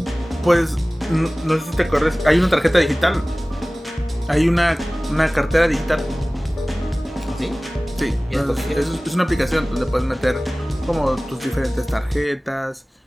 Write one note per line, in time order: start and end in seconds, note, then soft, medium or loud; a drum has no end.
0.07 0.23 A#1 loud
0.07 0.42 A#3 medium
0.07 snare loud
0.07 clap loud
0.07 closed hi-hat medium
0.07 tambourine soft
0.19 snare medium
0.31 0.46 D2 loud
0.31 snare loud
0.31 closed hi-hat medium
0.31 tambourine medium
0.43 0.53 A#3 medium
0.43 snare soft
0.43 tambourine soft
0.55 1.42 A#1 loud
0.55 0.61 A#3 medium
0.55 kick loud
0.55 closed hi-hat medium
0.55 tambourine soft
0.77 kick medium
0.77 closed hi-hat medium
0.77 tambourine medium
0.91 tambourine soft
1.01 1.13 G#3 medium
1.01 snare loud
1.01 clap loud
1.01 closed hi-hat medium
1.01 tambourine soft
1.13 1.48 D#4 medium
1.13 snare medium
1.25 snare soft
1.25 closed hi-hat medium
1.25 tambourine medium
1.37 snare soft
1.37 tambourine soft
1.49 1.55 A#3 medium
1.49 closed hi-hat medium
1.49 tambourine soft
1.61 1.71 D4 medium
1.72 2.25 F1 medium
1.72 1.95 A#3 medium
1.72 kick medium
1.72 closed hi-hat medium
1.72 tambourine medium
1.85 tambourine soft
1.96 2.31 A#3 medium
1.96 snare loud
1.96 clap loud
1.96 closed hi-hat loud
1.96 tambourine soft
2.08 snare medium
2.19 2.26 G#4 medium
2.19 2.26 A#4 medium
2.19 2.26 D5 loud
2.19 closed hi-hat medium
2.19 tambourine medium
2.32 2.43 A#3 medium
2.32 kick loud
2.32 tambourine soft
2.42 2.50 A#3 medium
2.42 kick loud
2.42 closed hi-hat medium
2.42 tambourine soft
2.55 snare medium
2.67 2.77 G#4 medium
2.67 2.77 A#4 medium
2.67 2.77 D5 medium
2.67 kick loud
2.67 closed hi-hat medium
2.67 tambourine medium
2.79 3.28 D2 medium
2.79 2.85 G#4 medium
2.79 2.85 A#4 medium
2.79 2.85 D5 loud
2.79 tambourine soft
2.90 3.02 G#3 medium
2.90 snare loud
2.90 clap loud
2.90 closed hi-hat medium
2.90 tambourine soft
3.02 3.37 D#4 medium
3.02 snare soft
3.14 kick loud
3.14 closed hi-hat medium
3.14 tambourine medium
3.27 3.55 F1 loud
3.27 snare soft
3.27 tambourine soft
3.38 3.44 A#3 medium
3.38 closed hi-hat medium
3.38 tambourine soft
3.50 3.60 D4 medium
3.50 snare soft
3.62 3.84 A#3 medium
3.62 snare loud
3.62 closed hi-hat medium
3.62 tambourine medium
3.74 tambourine soft
3.85 4.20 A#3 medium
3.85 clap loud
3.85 closed hi-hat medium
3.85 tambourine soft
3.98 kick medium
4.09 4.24 A#1 loud
4.09 closed hi-hat medium
4.09 tambourine medium
4.21 4.32 A#3 medium
4.21 tambourine soft
4.33 4.62 A#1 loud
4.33 4.39 A#3 medium
4.33 kick loud
4.33 closed hi-hat medium
4.33 tambourine soft
4.56 kick loud
4.56 closed hi-hat medium
4.56 tambourine medium
4.68 4.76 D2 medium
4.68 tambourine soft
4.79 6.98 F1 medium
4.79 4.91 G#3 medium
4.79 snare loud
4.79 clap loud
4.79 closed hi-hat medium
4.79 tambourine soft
4.92 5.26 D#4 medium
4.92 snare medium
5.04 snare soft
5.04 closed hi-hat medium
5.04 tambourine medium
5.16 snare soft
5.16 tambourine soft
5.27 5.33 A#3 medium
5.27 closed hi-hat medium
5.27 tambourine soft
5.40 5.49 D4 medium
5.51 5.73 A#3 medium
5.51 kick medium
5.51 closed hi-hat medium
5.51 tambourine medium
5.63 tambourine soft
5.74 6.09 A#3 medium
5.74 snare loud
5.74 clap loud
5.74 closed hi-hat loud
5.74 tambourine soft
5.86 snare soft
5.98 6.04 G#4 loud
5.98 6.04 A#4 medium
5.98 6.04 D5 loud
5.98 snare loud
5.98 closed hi-hat medium
5.98 tambourine medium
6.09 6.20 A#3 medium
6.09 snare loud
6.09 closed hi-hat medium
6.09 tambourine soft
6.21 6.28 A#3 medium
6.21 kick loud
6.21 closed hi-hat medium
6.21 tambourine soft
6.34 snare medium
6.45 kick loud
6.45 closed hi-hat medium
6.45 tambourine medium
6.57 6.63 G#4 medium
6.57 6.63 A#4 medium
6.57 6.63 D5 loud
6.57 tambourine soft
6.69 6.80 G#3 medium
6.69 snare loud
6.69 clap loud
6.69 closed hi-hat medium
6.69 tambourine soft
6.81 7.15 D#4 medium
6.81 snare soft
6.92 kick medium
6.92 closed hi-hat medium
6.92 tambourine medium
7.05 snare medium
7.05 tambourine soft
7.16 7.56 G#1 loud
7.16 7.22 A#3 medium
7.16 snare loud
7.16 closed hi-hat medium
7.16 tambourine soft
7.28 7.38 D4 medium
7.28 snare loud
7.28 closed hi-hat medium
7.40 7.62 A#3 medium
7.40 snare loud
7.40 closed hi-hat medium
7.40 tambourine medium
7.51 snare loud
7.51 closed hi-hat medium
7.51 tambourine soft
7.63 7.98 A#3 medium
7.63 clap loud
7.63 closed hi-hat loud
7.63 tambourine soft
7.75 7.81 G#4 medium
7.75 7.81 A#4 medium
7.75 7.81 D5 medium
7.75 kick medium
7.86 8.02 F1 medium
7.86 closed hi-hat medium
7.86 tambourine medium
7.98 8.10 A#3 medium
7.98 snare soft
7.98 tambourine soft
8.10 8.98 A#1 loud
8.10 8.17 A#3 medium
8.10 kick loud
8.10 closed hi-hat medium
8.10 tambourine soft
8.33 kick loud
8.33 closed hi-hat medium
8.33 ride medium
8.33 tambourine medium
8.46 tambourine soft
8.57 8.69 G#3 medium
8.57 snare loud
8.57 clap loud
8.57 closed hi-hat medium
8.57 tambourine soft
8.69 9.04 D#4 medium
8.69 snare medium
8.81 snare soft
8.81 closed hi-hat medium
8.81 ride medium
8.81 tambourine medium
8.93 snare soft
8.93 tambourine soft
9.05 9.11 A#3 medium
9.05 closed hi-hat medium
9.05 tambourine soft
9.17 9.27 D4 medium
9.28 9.81 F1 medium
9.28 9.51 A#3 medium
9.28 kick loud
9.28 closed hi-hat medium
9.28 ride medium
9.28 tambourine medium
9.41 tambourine soft
9.52 9.87 A#3 medium
9.52 snare loud
9.52 clap loud
9.52 closed hi-hat medium
9.52 tambourine soft
9.64 snare soft
9.76 9.82 G#4 medium
9.76 9.82 A#4 medium
9.76 9.82 D5 loud
9.76 closed hi-hat medium
9.76 ride medium
9.76 tambourine medium
9.88 9.99 A#3 medium
9.88 kick loud
9.88 tambourine soft
9.99 10.06 A#3 medium
9.99 kick loud
9.99 closed hi-hat medium
9.99 tambourine soft
10.12 snare medium
10.23 10.33 G#4 medium
10.23 10.33 A#4 medium
10.23 10.33 D5 medium
10.23 kick loud
10.23 closed hi-hat medium
10.23 ride medium
10.23 tambourine medium
10.35 10.84 D2 medium
10.35 10.41 G#4 medium
10.35 10.41 A#4 medium
10.35 10.41 D5 loud
10.35 tambourine soft
10.46 10.57 G#3 medium
10.46 snare loud
10.46 clap loud
10.46 closed hi-hat medium
10.59 10.93 D#4 medium
10.59 snare soft
10.70 kick medium
10.70 closed hi-hat medium
10.70 ride medium
10.70 tambourine medium
10.82 11.11 F1 loud
10.82 snare medium
10.82 tambourine soft
10.93 11.00 A#3 medium
10.93 closed hi-hat medium
10.93 tambourine soft
11.06 11.16 D4 medium
11.06 snare soft
11.06 ride soft
11.17 11.40 A#3 medium
11.17 snare loud
11.17 closed hi-hat medium
11.17 ride medium
11.17 tambourine medium
11.30 tambourine soft
11.41 11.76 A#3 medium
11.41 clap loud
11.41 closed hi-hat medium
11.41 tambourine soft
11.53 kick loud
11.64 11.80 A#1 medium
11.64 closed hi-hat medium
11.64 ride medium
11.64 tambourine medium
11.77 11.87 A#3 medium
11.77 tambourine soft
11.88 12.17 A#1 loud
11.88 11.95 A#3 medium
11.88 kick loud
11.88 closed hi-hat medium
11.88 tambourine soft
12.11 kick loud
12.11 closed hi-hat medium
12.11 ride medium
12.11 tambourine medium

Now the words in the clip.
Pues, no, no sé si te acuerdas. Hay una tarjeta digital. Hay una, una cartera digital. ¿Así? Sí. ¿Y eso por es, una aplicación donde puedes meter como tus diferentes tarjetas.